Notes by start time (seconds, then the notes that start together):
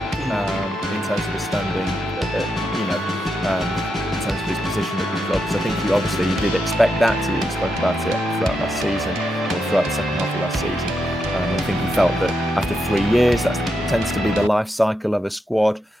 Already playing: A3 C4 E4 A4 C6 E6
0.04 E4 A4
0.08 G5
0.12 A1 A3 E4 A4 E5 A5 A6, kick, snare, ride
0.20 E4 A4 A5
0.27 E4 A4 A5
0.34 E4 A4 A5
0.41 E4 A4 A5
0.47 E4 A4 C6, snare, ride
0.53 A4 C6
0.59 E4 A4
0.63 E4 C6
0.68 A4 C6
0.74 E4 A4
0.80 G2 E4 A4 C6 F#6, snare, ride
0.88 E4 A4 C6
0.96 E4 A4 C6
1.04 E4 A4 C6
1.12 E4 A4 C6
1.17 A1 A3 E4 A4 F#5, snare, ride
1.25 E4 F#5
1.30 A4 F#5
1.36 E4 A4 F#5
1.43 E4 A4 F#5
1.51 A1 C4 E4 A4 G5 E6, snare, ride
1.58 E4 A4 G5
1.66 E4 A4
1.71 E4 G5
1.76 A4 G5
1.81 E4 A4
1.86 G1 A3 E4 G5, snare, ride
1.91 A4 G5
1.97 E4 A4
2.02 E4 A4 G5
2.10 E4 A4 G5
2.21 A1 A3 E4 A4 E5 A5 C#6 A6, kick, snare
2.29 E4 A4 A5
2.36 E4 A4 A5, snare
2.44 E4 A4 A5
2.50 E4 A5
2.54 A4 C#6, snare
2.59 E4 A4
2.65 E4 A4 C#6
2.73 E4 A4 C#6, snare
2.80 E4 C#6
2.84 A4
2.88 G2 E4 A4 C#6 F#6, snare
2.96 E4 A4 C#6
3.05 E4 A4 C#6, snare
3.13 E4 A4 C#6
3.20 E4 A4 C#6
3.25 A1 A3 E4 F#5, snare
3.30 A4
3.35 E4 A4 F#5
3.43 E4 A4 F#5, snare
3.51 E4 A4 F#5
3.59 A1 C#4 E4 A4 G5 E6, snare
3.66 E4 A4 G5
3.73 E4 A4, snare
3.78 E4 G5
3.83 A4 G5
3.89 E4 A4
3.94 G1 A3 E4 G5, snare
3.98 A4 G5
4.05 E4 A4 G5
4.12 E4 A4, snare
4.17 E4 G5
4.21 A4 G5
4.29 A1 A3 E4 A4 A5 A6, kick, snare
4.36 E4 A4 A5
4.44 E4 A4 A5, snare
4.53 E4 A4 A5
4.59 E4 A4 A5
4.64 A4 C#6, snare
4.69 E4
4.74 E4 A4 C#6
4.81 E4 A4 C#6, snare
4.89 E4 A4 C#6
4.98 G2 E4 A4 C#6 F#6, snare
5.04 E4 A4 C#6
5.13 E4 A4 C#6, snare
5.20 E4 A4 C#6
5.28 E4 A4 C#6
5.33 A1 A3 E4 A4 A5, kick, snare
5.42 E4 A4 A5
5.50 E4 A5, snare
5.54 A4
5.58 E4 A4 A5, snare
5.68 A1 C#4 E4 A4 E6, snare
5.75 E4 A4, snare
5.83 E4 A4, snare
5.91 E4 A4, snare
5.98 E4 A4
6.04 G1 A3 E4 A4, snare
6.13 E4 A4, snare
6.21 E4 A4, snare
6.29 E4 A4, snare
6.36 A1 A2 E3 A3 C4 E4 A4 G5 C6, kick, crash
6.72 A2 E3 A3 C4 E4 A5, ride
6.81 A5
6.88 A5
6.97 A5
7.04 A2 E3 A3 A5, ride
7.08 C2 C4 E4 A5
7.21 A5
7.29 A5
7.37 A5
7.41 A1 A2 E3 G3 A3 C4 E4 G5, snare, ride
7.50 G5
7.57 G5
7.65 G5
7.74 E2 A2 E3 A3 G5, ride
7.78 C4 E4 G5
7.88 G5
7.96 G5
8.03 G5
8.11 A2 C4 G5, ride
8.19 G5
8.26 G5
8.35 G5
8.42 D3 G5
8.46 D2 D3 A3 C4 D4 F#4 C5 E5 F#5 D6, kick, ride
8.55 E5
8.62 E5
8.69 E5
8.76 E5
8.80 D2 D3 A3 C4 D4 F#4 D5, ride
8.89 D5
8.97 D5
9.04 D5
9.13 A2 D3 A3 C4 D4 D5, ride
9.17 F#4 D5
9.29 D5
9.36 D5
9.46 D3 D5
9.50 F#2 D3 A3 C4 D4 F#4 C5, snare, ride
9.61 C5
9.69 C5
9.77 C5
9.84 D2 D3 A3 C4 D4 F#4 C5, ride
9.93 C5
10.01 C5
10.09 C5
10.18 D3 C4 C5, ride
10.54 E1 E2 B2 E3 B3 E4 G4 E5, kick, ride
10.88 E2 B2 E3 B3 E4 G4 D5, ride
10.98 D5
11.05 D5
11.13 D5
11.21 G1 E2 B2 E3 B3 E4 G4 D5, ride
11.28 D5
11.37 D5
11.45 D5
11.53 D5
11.58 E1 E2 B2 E3 B3 E4 G4 F#5, snare, ride
11.66 F#5
11.73 F#5
11.80 F#5
11.87 F#5
11.93 B1 E2 B2 E3 B3 E4 G4 G5, ride
12.00 G5
12.09 G5
12.17 G5
12.26 E2 D4 G5, ride
12.32 G5
12.41 G5
12.49 G5
12.57 G5
12.62 E1 E2 B2 E3 B3 D4 G#4 G#5, kick, ride
12.69 G#5
12.77 G#5
12.83 G#5
12.91 G#5
12.97 E1 E2 B2 E3 B3 D4 G#4 F#5, ride
13.06 F#5
13.14 F#5
13.21 F#5
13.29 B1 E2 E3 B3 D4 F#5, kick, ride
13.33 B2 E3 G#4 F#5
13.45 F#5
13.52 F#5
13.61 F#5
13.66 G#1 E2 B2 E3 B3 D4 G#4 E5, snare, ride
13.72 E5
13.81 E5
13.89 E5
13.96 E5
14.01 E1 E2 B2 E3 B3 D4 G#4 E5, ride
14.11 E5
14.19 E5
14.25 E5
14.34 E2 D4 E5, ride